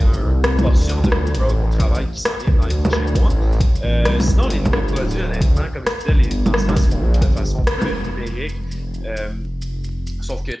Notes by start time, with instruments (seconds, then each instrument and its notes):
Already playing: detuned saw bass G1
0.13 shaker
0.22 detuned saw bass C2
0.44 detuned saw bass C2, cross-stick, open hi-hat
0.59 low bongo, shaker
0.67 detuned saw bass D2, kick
0.82 shaker
0.89 open hi-hat
1.04 kick, low bongo, shaker
1.12 cross-stick
1.27 shaker
1.35 detuned saw bass A1, open hi-hat
1.49 shaker
1.72 shaker
1.79 detuned saw bass A1, kick, open hi-hat
1.95 shaker
2.25 cross-stick, open hi-hat
2.40 shaker
2.47 detuned saw bass D2, kick
2.62 shaker
2.70 open hi-hat
2.85 low bongo, shaker
2.93 cross-stick
3.07 shaker
3.15 detuned saw bass A1, kick, open hi-hat
3.30 shaker
3.53 shaker
3.60 kick, open hi-hat
3.75 shaker
3.83 detuned saw bass A1
4.05 detuned saw bass C2, cross-stick, open hi-hat
4.20 low bongo, shaker
4.28 detuned saw bass G1, kick
4.43 shaker
4.50 open hi-hat
4.65 kick, low bongo, shaker
4.73 cross-stick
4.88 shaker
4.96 detuned saw bass D1, open hi-hat
5.11 shaker
5.33 shaker
5.40 detuned saw bass D2, kick, open hi-hat
5.56 shaker
5.86 cross-stick, open hi-hat
6.00 shaker
6.08 detuned saw bass G1, kick
6.23 shaker
6.31 open hi-hat
6.46 low bongo, shaker
6.54 cross-stick
6.69 low bongo, shaker
6.76 detuned saw bass D1, kick, open hi-hat
6.91 shaker
6.99 detuned saw bass A#1
7.14 open hi-hat, shaker
7.21 detuned saw bass G1, kick, open hi-hat
7.37 shaker
7.59 kick
7.67 cross-stick, open hi-hat
7.82 low bongo, shaker
7.90 detuned saw bass F1
8.04 shaker
8.27 shaker
8.49 shaker
8.71 shaker
8.94 shaker
9.17 shaker
9.62 shaker
9.84 shaker
10.07 shaker
10.30 shaker